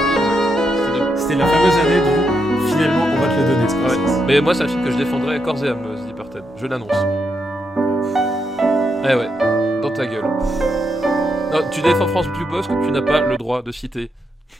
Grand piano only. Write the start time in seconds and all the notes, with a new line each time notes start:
Already playing: B1 C#4 E4 G#4
0.16 G#3
0.37 G#4
0.57 E4
0.78 G#4
1.00 C#4
1.21 G#4
1.42 A#1
1.64 F#4
1.86 C#4
2.07 F#4
2.28 G#2
2.50 B3
2.72 D#4
2.94 B3
3.16 F#2
3.38 A#3
3.62 E4
3.85 A#3
4.04 B1 F#3 B3 D#4
6.89 G2 D5
7.76 G3 B3 D4
8.15 F#5
8.59 G3 B3 D4 E5
9.40 A2 D5
10.22 F#3 C4 D4
10.61 C5
11.03 F#3 C4 D4 D5
11.84 G2 B4
12.69 G3 B3 D4
13.07 D5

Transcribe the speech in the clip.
Oui, exact. C'était de... C'était la fameuse année du finalement on va te le donner Ouais. Scorsese. Mais moi, c'est un film que je défendrais corps et âme, The Departed. Je l'annonce. Eh ouais. Dans ta gueule. Non, tu défends France Dubosc, tu n'as pas le droit de citer